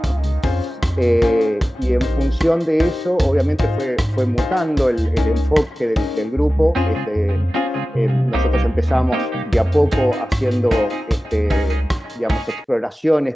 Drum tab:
HH |xxoxxxxxxxxxxxox|xxxxxxxxxxxxxxox|----------------|xxxxxxxxxxoxxxox|
SD |----r-------r---|----r-r-----r---|----------------|----r-r-----r---|
BD |o-o-o-o-o-o-o-o-|o-o-o-o-o-o-o-o-|----------------|o-o-o-o-o-o-o-o-|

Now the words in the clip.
¿no? Eh, y en función de eso, obviamente fue, fue mutando el, enfoque del, grupo. Este, eh, nosotros empezamos de a poco haciendo este, digamos, exploraciones